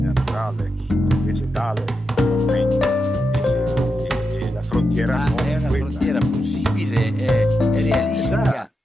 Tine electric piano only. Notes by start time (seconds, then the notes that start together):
0.90 G3 A3 D#4
2.17 G3 C4 D4 A#4
2.49 C5
2.81 D5
3.44 C5
4.73 F3 A3 D4
6.01 G#3 C4 D4
7.29 C5
7.60 G3 C4 E4 D5
7.91 E5